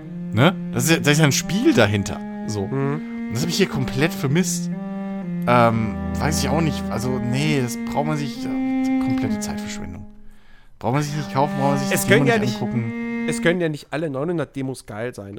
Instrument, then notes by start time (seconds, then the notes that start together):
cello
0.08 F3
1.43 G3
1.87 G#3
2.84 A#3
3.75 G3
4.26 F3
4.72 G3
5.22 F3
5.70 E2 G3
7.03 G#3
7.47 A#3
8.39 C4
9.30 G#3
11.07 G3
12.36 G#3
12.75 A#3